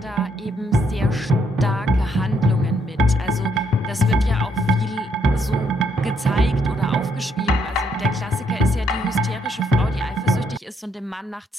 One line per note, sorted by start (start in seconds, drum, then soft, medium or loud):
0.06 taiko high soft
0.17 taiko high medium
0.17 high woodblock soft
0.34 taiko high soft
0.45 taiko high medium
0.62 taiko high soft
0.73 taiko medium
0.73 taiko low-mid medium
0.73 taiko mid medium
0.73 taiko high medium
0.73 high woodblock soft
0.90 taiko high soft
1.01 taiko low-mid medium
1.01 taiko mid medium
1.01 taiko high soft
1.19 taiko high soft
1.30 taiko low-mid medium
1.30 taiko mid medium
1.30 taiko high medium
1.30 high woodblock soft
1.47 taiko high soft
1.58 taiko low-mid medium
1.58 taiko mid medium
1.58 taiko high soft
1.87 taiko medium
1.87 taiko low-mid medium
1.87 taiko mid medium
1.87 taiko high medium
1.87 high woodblock soft
2.05 taiko high soft
2.15 taiko low-mid medium
2.15 taiko mid medium
2.15 taiko high soft
2.32 taiko low-mid medium
2.32 taiko mid medium
2.32 taiko high soft
2.42 taiko low-mid medium
2.42 taiko mid medium
2.42 taiko high medium
2.42 high woodblock soft
2.60 taiko low-mid medium
2.60 taiko mid medium
2.60 taiko high soft
2.71 taiko high soft
2.89 taiko high soft
2.99 taiko loud
2.99 taiko low-mid loud
2.99 taiko high medium
2.99 high woodblock medium
3.28 taiko low-mid medium
3.28 high woodblock medium
3.44 taiko high soft
3.44 high woodblock soft
3.56 taiko high medium
3.56 high woodblock medium
3.73 taiko low-mid loud
3.85 high woodblock soft
4.00 taiko low-mid loud
4.00 taiko high soft
4.00 high woodblock soft
4.11 taiko loud
4.11 taiko low-mid medium
4.11 taiko high medium
4.11 high woodblock medium
4.29 taiko low-mid medium
4.40 taiko low-mid medium
4.40 high woodblock soft
4.56 taiko low-mid medium
4.56 taiko high soft
4.56 high woodblock soft
4.68 taiko low-mid medium
4.68 taiko high medium
4.68 high woodblock medium
4.97 high woodblock soft
5.13 taiko high medium
5.13 high woodblock soft
5.24 taiko loud
5.24 taiko mid loud
5.24 taiko high medium
5.24 high woodblock medium
5.52 taiko mid medium
5.52 high woodblock soft
5.69 taiko high medium
5.69 high woodblock soft
5.80 taiko high medium
5.80 high woodblock medium
5.98 taiko mid medium
6.10 high woodblock soft
6.25 taiko mid medium
6.25 taiko high medium
6.25 high woodblock soft
6.36 taiko loud
6.36 taiko mid medium
6.36 taiko high medium
6.36 high woodblock medium
6.53 taiko mid medium
6.65 taiko mid medium
6.65 high woodblock soft
6.82 taiko mid medium
6.82 taiko high medium
6.82 high woodblock soft
6.92 taiko mid medium
6.92 taiko high medium
6.92 high woodblock medium
7.37 taiko high medium
7.37 high woodblock soft
7.48 taiko rim medium
7.48 taiko loud
7.48 taiko high medium
7.48 high woodblock soft
7.76 taiko rim medium
7.76 high woodblock soft
7.93 taiko high medium
7.93 high woodblock soft
8.04 taiko low-mid loud
8.04 taiko high medium
8.04 high woodblock medium
8.32 taiko low-mid medium
8.32 high woodblock soft
8.49 taiko high medium
8.49 high woodblock soft
8.60 taiko loud
8.60 taiko low-mid medium
8.60 taiko high medium
8.60 high woodblock medium
8.88 taiko rim medium
8.88 high woodblock soft
9.04 taiko high medium
9.04 high woodblock soft
9.15 taiko low-mid medium
9.15 taiko high medium
9.15 high woodblock medium
9.46 high woodblock soft
9.60 taiko high medium
9.60 high woodblock soft
9.72 taiko medium
9.72 taiko low-mid loud
9.72 taiko mid loud
9.72 taiko high medium
9.72 high woodblock medium
10.01 high woodblock soft
10.17 taiko high soft
10.17 high woodblock soft
10.28 taiko low-mid medium
10.28 taiko mid medium
10.28 taiko high medium
10.28 high woodblock medium